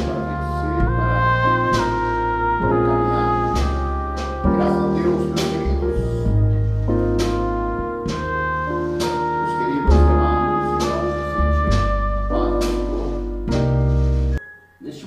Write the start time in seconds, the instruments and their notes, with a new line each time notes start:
Already playing: upright bass D2, grand piano A#3 C4 F4 G4, muted trumpet F4
0.80 upright bass A#1, brush sweep
0.88 muted trumpet C5
1.44 grand piano C4 D#4 F4
1.72 upright bass A1, snare, hi-hat pedal
1.79 muted trumpet A#4
2.60 upright bass A#1, grand piano G#3 C4, brush sweep
2.67 grand piano C#4 F4
2.72 muted trumpet G#4
3.54 upright bass C#2, snare, hi-hat pedal
3.61 muted trumpet G4
4.16 snare
4.44 upright bass D#2, grand piano G3 A#3 C#4 F4, brush sweep
5.36 grand piano G4, snare, hi-hat pedal
5.64 upright bass C#2
5.82 grand piano A#4
5.96 upright bass A#1
6.26 upright bass G#1, brush sweep
6.88 grand piano A#3 C4 D#4 F4
7.18 snare, hi-hat pedal
7.22 muted trumpet F4
7.78 muted upright bass stroke
8.06 upright bass D#2, brush sweep, snare
8.11 muted trumpet C5
8.66 grand piano D4 F4
9.00 muted trumpet A#4, snare, hi-hat pedal
9.84 upright bass D2, grand piano G#3 C4
9.90 grand piano D4, muted trumpet G#4, brush sweep, snare
9.95 grand piano F4
10.79 muted trumpet D5, snare, hi-hat pedal
11.38 upright bass D2
11.67 upright bass G1, brush sweep, snare
12.30 grand piano B3 D4 D#4
12.35 grand piano F4
12.61 snare, hi-hat pedal
13.48 upright bass C2, grand piano A#3, brush sweep, snare
13.52 grand piano D#4 G4 D5